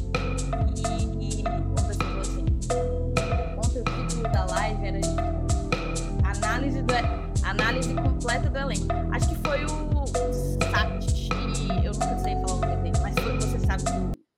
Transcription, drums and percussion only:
0.15 cross-stick loud
0.38 shaker medium
0.53 low woodblock medium
0.61 kick loud
0.76 shaker soft
0.84 low woodblock medium
0.84 shaker medium
0.99 kick medium
0.99 shaker soft
1.31 shaker medium
1.46 low woodblock medium
1.77 kick loud
1.77 low woodblock soft
1.77 shaker medium
1.92 shaker soft
2.01 cross-stick loud
2.24 shaker medium
2.47 kick loud
2.62 shaker soft
2.70 low woodblock medium
2.70 shaker medium
3.17 cross-stick loud
3.17 shaker medium
3.32 kick loud
3.32 low woodblock medium
3.63 kick loud
3.63 shaker medium
3.87 cross-stick loud
4.10 shaker medium
4.25 low woodblock medium
4.33 kick loud
4.48 shaker soft
4.56 low woodblock medium
4.56 shaker medium
5.03 shaker medium
5.18 low woodblock medium
5.50 kick loud
5.50 low woodblock soft
5.50 shaker medium
5.72 cross-stick loud
5.96 shaker medium
6.19 kick loud
6.34 shaker soft
6.43 low woodblock medium
6.43 shaker medium
6.89 cross-stick loud
6.89 shaker medium
7.04 kick loud
7.04 low woodblock medium
7.36 kick loud
7.36 shaker medium
7.59 cross-stick loud
7.82 shaker medium
7.97 low woodblock medium
8.05 kick loud
8.21 shaker soft
8.29 low woodblock medium
8.29 shaker medium
8.44 kick medium
8.75 shaker medium
8.90 low woodblock medium
9.22 kick loud
9.22 low woodblock soft
9.22 shaker medium
9.45 cross-stick loud
9.68 shaker medium
9.92 kick loud
10.06 shaker soft
10.15 low woodblock medium
10.15 shaker medium
10.61 cross-stick loud
10.61 shaker medium
10.76 kick loud
10.76 low woodblock medium
11.08 kick loud
11.08 shaker medium
11.31 cross-stick loud
11.55 shaker medium
11.70 low woodblock medium
11.78 kick loud
11.93 shaker soft
12.01 low woodblock medium
12.01 shaker medium
12.48 shaker medium
12.63 low woodblock medium
12.94 kick loud
12.94 low woodblock soft
12.94 shaker medium
13.17 cross-stick loud
13.41 shaker medium
13.64 kick loud
13.79 shaker soft
13.86 low woodblock medium
13.86 shaker medium

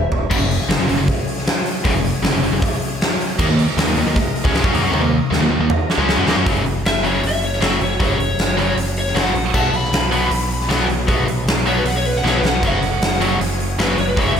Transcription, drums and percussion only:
0.12 floor tom medium
0.31 kick loud
0.31 crash loud
0.51 open hi-hat medium
0.61 snare soft
0.70 snare loud
0.70 open hi-hat medium
0.89 open hi-hat medium
1.08 kick loud
1.08 open hi-hat medium
1.27 open hi-hat medium
1.38 snare soft
1.46 snare loud
1.46 open hi-hat medium
1.66 open hi-hat medium
1.85 kick loud
1.85 open hi-hat medium
2.05 open hi-hat medium
2.24 snare loud
2.24 open hi-hat medium
2.43 open hi-hat medium
2.62 kick loud
2.62 open hi-hat medium
2.82 open hi-hat medium
3.01 snare loud
3.01 open hi-hat medium
3.20 open hi-hat medium
3.39 kick loud
3.39 crash medium
3.59 open hi-hat medium
3.78 snare loud
3.78 open hi-hat medium
3.97 open hi-hat medium
4.16 kick loud
4.16 open hi-hat medium
4.36 open hi-hat medium
4.45 kick loud
4.45 snare soft
4.55 snare medium
4.55 open hi-hat medium
4.64 kick loud
4.74 open hi-hat medium
4.94 high tom medium
5.33 snare medium
5.70 mid tom loud
5.90 snare medium
6.09 snare loud
6.28 snare medium
6.46 kick loud
6.46 open hi-hat medium
6.66 open hi-hat medium
6.85 snare loud
6.85 open hi-hat medium
7.04 open hi-hat medium
7.23 open hi-hat medium
7.42 open hi-hat medium
7.53 snare soft
7.61 snare loud
7.61 open hi-hat medium
7.81 open hi-hat medium
8.00 kick loud
8.00 open hi-hat medium
8.20 open hi-hat medium
8.39 snare loud
8.39 open hi-hat medium
8.58 open hi-hat medium
8.77 open hi-hat medium
8.96 open hi-hat medium
9.07 snare soft
9.16 snare loud
9.16 open hi-hat medium
9.35 open hi-hat medium
9.54 kick loud
9.54 crash medium
9.73 open hi-hat medium
9.84 snare soft
9.93 snare loud
9.93 open hi-hat medium
10.12 open hi-hat medium
10.31 open hi-hat medium
10.51 open hi-hat medium
10.61 snare soft
10.70 snare loud
10.70 open hi-hat medium
10.89 open hi-hat medium
11.08 kick loud
11.08 open hi-hat medium
11.28 open hi-hat medium
11.47 snare loud
11.47 open hi-hat medium
11.66 open hi-hat medium
11.85 open hi-hat medium
12.05 open hi-hat medium
12.16 snare soft
12.26 snare medium
12.45 snare loud
12.63 kick loud
12.63 crash medium
12.82 open hi-hat medium
13.02 snare loud
13.02 open hi-hat medium
13.21 open hi-hat medium
13.41 open hi-hat medium
13.60 open hi-hat medium
13.79 snare loud
13.79 open hi-hat medium
13.98 open hi-hat medium
14.17 kick loud
14.17 open hi-hat medium

